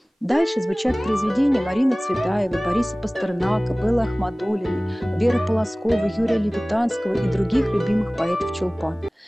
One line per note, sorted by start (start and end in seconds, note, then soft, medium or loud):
0.31 0.78 A4 medium
0.78 0.93 G4 medium
0.88 1.70 D2 medium
0.88 1.26 D4 medium
0.88 1.27 F#4 medium
0.88 1.26 A4 medium
0.94 1.29 D5 medium
1.27 1.51 D4 soft
1.27 1.52 F#4 soft
1.27 1.54 B4 medium
1.27 1.52 C#5 soft
1.52 1.89 D4 medium
1.52 1.89 F#4 medium
1.52 1.89 A4 medium
1.52 1.90 C#5 medium
1.52 1.91 C#5 medium
1.90 2.14 D4 soft
1.90 2.15 F#4 soft
1.90 2.16 D5 medium
2.14 2.38 A1 medium
2.14 2.52 D4 medium
2.14 2.52 F#4 medium
2.14 2.52 A4 medium
2.14 2.52 C#5 medium
2.14 2.26 E5 medium
2.51 3.09 A1 medium
2.51 2.76 D4 soft
2.51 2.77 F#4 soft
2.51 3.11 D5 medium
2.76 3.14 D4 soft
2.76 3.15 F#4 medium
2.76 3.14 A4 medium
3.15 3.40 D4 soft
3.15 3.40 F#4 soft
3.15 3.39 C#5 soft
3.15 3.22 C#5 medium
3.40 4.21 B1 medium
3.40 3.77 D#4 medium
3.40 3.76 F#4 medium
3.40 3.76 A4 medium
3.40 3.75 B4 medium
3.40 5.34 B4 medium
3.76 4.02 D#4 soft
3.76 4.02 F#4 soft
3.76 4.01 B4 soft
4.02 4.40 D#4 medium
4.02 4.39 F#4 medium
4.02 4.38 A4 medium
4.02 4.38 B4 medium
4.39 4.64 D#4 soft
4.39 4.64 F#4 soft
4.39 4.64 B4 medium
4.64 4.89 F#2 medium
4.64 5.02 D#4 medium
4.64 5.01 F#4 medium
4.64 5.00 A4 medium
4.64 4.99 B4 medium
5.00 5.59 F#2 medium
5.00 5.25 D#4 soft
5.00 5.26 F#4 medium
5.00 5.25 B4 medium
5.26 5.64 D#4 soft
5.26 5.63 F#4 medium
5.26 5.62 A4 medium
5.26 5.62 B4 medium
5.26 5.91 D#5 medium
5.63 5.89 D#4 soft
5.63 5.89 F#4 soft
5.63 5.89 B4 soft
5.89 6.71 E2 medium
5.89 6.27 D4 medium
5.89 6.27 E4 medium
5.89 6.27 G4 medium
5.89 6.25 B4 medium
5.89 6.28 E5 medium
6.26 6.51 D4 soft
6.26 6.51 E4 soft
6.26 6.52 B4 soft
6.26 6.35 D5 medium
6.51 6.89 D4 medium
6.51 6.89 E4 medium
6.51 6.89 G4 medium
6.51 6.88 B4 medium
6.51 6.90 C#5 medium
6.89 7.14 D4 soft
6.89 7.14 E4 soft
6.89 7.15 B4 soft
6.89 7.14 B4 medium
7.14 7.39 B1 medium
7.14 7.52 D4 medium
7.14 7.51 E4 medium
7.14 7.52 G4 medium
7.14 7.54 A4 medium
7.14 7.50 B4 medium
7.52 8.09 B1 medium
7.52 7.76 D4 soft
7.52 7.76 E4 soft
7.52 7.80 G4 medium
7.52 7.76 B4 soft
7.76 8.14 D4 medium
7.76 8.14 E4 medium
7.76 8.14 G4 soft
7.76 8.13 B4 medium
7.80 8.17 B4 medium
8.14 8.39 D4 soft
8.14 8.39 E4 soft
8.14 8.40 B4 soft
8.18 9.09 D5 medium
8.40 9.09 E2 medium
8.40 8.78 D4 medium
8.40 8.78 E4 medium
8.40 8.77 G4 medium
8.40 8.77 A4 medium
8.78 9.02 D4 soft
8.78 9.03 E4 soft
8.78 9.03 A4 soft
9.03 9.09 D4 medium
9.03 9.09 E4 medium
9.03 9.09 G4 medium
9.03 9.09 A4 medium